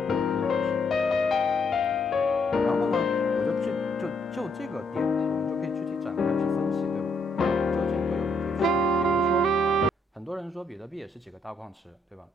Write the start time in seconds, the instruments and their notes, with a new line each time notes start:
Already playing: grand piano C3 F#3 C4 A#4 B4 C5 D#5
0.08 grand piano G#2 F3 C4 A#4
0.42 grand piano C#5
0.50 grand piano C5
0.91 grand piano D#5
1.11 grand piano D#5
1.31 grand piano G5
1.72 grand piano F5
2.12 grand piano C#5
2.52 grand piano A#2 G#3 D4 A#4
2.93 grand piano C5
4.96 grand piano D#3 C4 D#4
6.17 grand piano D#3 G3 C#4
7.38 grand piano D#2 D#3 F#3 C#4 F4 C5
7.45 grand piano G3
8.59 grand piano G3 C#4 F4 G4
8.64 tenor saxophone F4
9.04 tenor saxophone F4
9.44 tenor saxophone G4
9.81 grand piano G#1 G#2 G#3 C4 G4 A#4